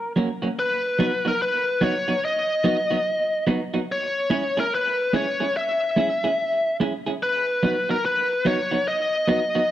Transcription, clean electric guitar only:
0.16 F#3 A#3 C#4 F#4
0.42 F#3 A#3 C#4 F#4
0.99 F#3 B3 D#4 F#4
1.25 F#3 B3 D#4 F#4
1.81 F#3 B3 D#4 F#4
2.08 F#3 B3 D#4 F#4
2.64 F#3 B3 D#4 F#4
2.90 F#3 B3 D#4 F#4
3.47 F#3 B3 D#4 F#4
3.74 F#3 B3 D#4 F#4
4.30 G#3 C#4 E4 G#4
4.57 G#3 C#4 E4 G#4
5.13 G#3 C#4 E4 G#4
5.40 G#3 C#4 E4 G#4
5.96 G#3 C#4 E4 G#4
6.24 G#3 C#4 E4 G#4
6.80 G#3 C#4 E4 G#4
7.06 G#3 C#4 E4 G#4
7.63 F#3 B3 D#4 F#4
7.89 F#3 B3 D#4 F#4
8.45 F#3 B3 D#4 F#4
8.71 F#3 B3 D#4 F#4
9.28 F#3 B3 D#4 F#4
9.55 F#3 B3 D#4 F#4

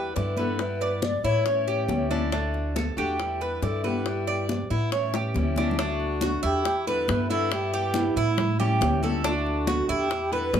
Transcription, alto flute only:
Already playing: G4
0.15 B4
0.59 B4
1.03 D5
1.24 C#5
2.97 G4
3.41 B4
3.64 A4
3.87 G4
5.80 F#4
6.45 G4
6.87 B4
7.30 A4
7.52 G4
7.96 E4
9.26 F#4
9.90 G4
10.32 B4

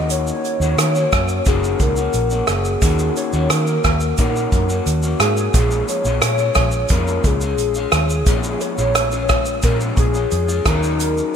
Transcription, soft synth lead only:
Already playing: D#5
0.11 C#5
1.48 G#4
1.81 A#4
2.50 G#4
3.17 C#5
3.52 A#4
4.20 A#4
5.20 G#4
5.89 C#5
6.91 A#4
7.26 G#4
7.93 G#4
8.61 C#5
9.64 A#4
9.99 G#4
10.67 A#4

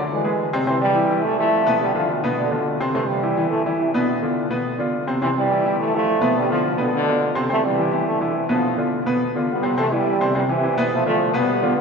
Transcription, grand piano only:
Already playing: D3 D4 D5
0.24 G#3 G#4 B4
0.53 C3 C4 C5
0.67 C3 C4 C5
0.95 E3 E4 G4
1.10 E3 E4 G4
1.38 E3 E4 G4
1.66 B2 B3 B4
1.95 D3 D4 F4
2.24 B2 B3 B4
2.51 D3 D4 F4
2.80 C3 C4 C5
2.95 C3 C4 C5
3.23 E3 E4 G4
3.37 E3 E4 G4
3.66 E3 E4 G4
3.94 B2 B3 B4
4.22 D3 D4 F4
4.50 B2 B3 B4
4.79 D3 D4 F4
5.07 C3 C4 C5
5.22 C3 C4 C5
5.51 E3 E4 G4
5.65 E3 E4 G4
5.93 E3 E4 G4
6.21 B2 B3 B4
6.49 D3 D4 F4
6.77 B2 B3 B4
7.07 D3 D4 F4
7.35 C3 C4 C5
7.49 C3 C4 C5
7.79 E3 E4 G4
7.92 E3 E4 G4
8.21 E3 E4 G4
8.49 B2 B3 B4
8.78 D3 D4 F4
9.06 B2 B3 B4
9.35 D3 D4 F4
9.63 C3 C4 C5
9.77 C3 C4 C5
9.92 E3 E4 G4
10.21 C3 C4 C5
10.35 C3 C4 C5
10.49 E3 E4 G4
10.63 E3 E4 G4
10.77 B2 B3 B4
11.06 D3 D4 F4
11.33 B2 B3 B4
11.62 D3 D4 F4

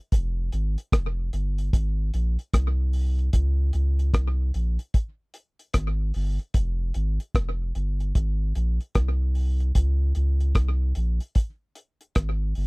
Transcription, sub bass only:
0.13 F1
0.53 G#1
0.93 F1
1.33 G1
1.74 G#1
2.14 A#1
2.54 C2
3.34 C#2
3.74 C#2
4.14 C2
4.55 A#1
5.75 G#1
6.16 G1
6.55 F1
6.96 G#1
7.35 F1
7.75 G1
8.16 G#1
8.56 A#1
8.96 C2
9.76 C#2
10.16 C#2
10.56 C2
10.96 A#1
12.16 G#1
12.57 G1

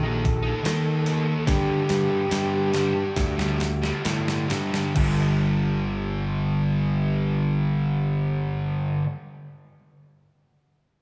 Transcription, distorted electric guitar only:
0.03 A#3 D#4
0.24 muted distorted electric guitar stroke
0.43 A#3 D#4
0.63 D#3 A#3 D#4
1.05 D#3 A#3 D#4
1.25 A#3 D#4
1.45 G2 D3 G3
2.08 D3 G3
2.29 G2 D3 G3
2.72 G2 D3 G3
2.94 muted distorted electric guitar stroke
3.37 D3 G3
3.59 muted distorted electric guitar stroke
3.81 D3 G3
4.03 G2 D3 G3
4.49 G2 D3 G3
4.72 D3 G3
4.95 G2 D3 G3

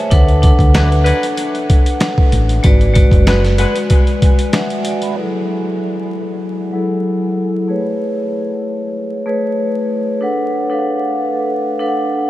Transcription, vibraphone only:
Already playing: C#5 E5 G#5 A5
0.11 D4 A4 B4 F#5
0.42 D4 A4 B4 F#5
2.63 G#3 F#4 B4 D5
2.94 G#3 F#4 B4 D5
4.22 G#5
4.54 D5 E5 F#5
4.87 D5 G#5
5.02 G#5 B5
5.17 F#3 E4 G#4 A4
6.73 F#3 E4 G#4 A4
7.68 A3 G#4 B4 C#5
9.26 A3 G#4 B4 C#5
10.21 D4 A4 B4 F#5
10.70 D4 A4 B4 F5
10.79 F#5
11.79 D4 A4 B4 F5
11.88 F#5

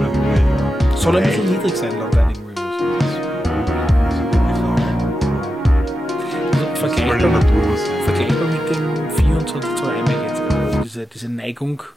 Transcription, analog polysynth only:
0.13 B3 D#4 F4 G#4 A#4
1.24 B3 D#4 F4 G#4 A#4
2.79 C#4 D#4 F4 F#4 A#4
3.65 C#4 D#4 F4 F#4 A#4
6.31 C#4 D#4 F4 F#4 A#4
7.18 C#4 D#4 F4 F#4 A#4
8.28 B3 D#4 F4 G#4 A#4
9.84 B3 D#4 F4 G#4 A#4
10.71 B3 D#4 F4 G#4 A#4

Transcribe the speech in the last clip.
der Höhe her. Soll ein Vielleicht- bisschen niedrig sein, laut einigen Reviews. Das würde mir sogar gefallen, aber Also vergleichbar, vergleichbar mit dem 24 Zoll iMac jetzt gerade. Also diese, diese Neigung,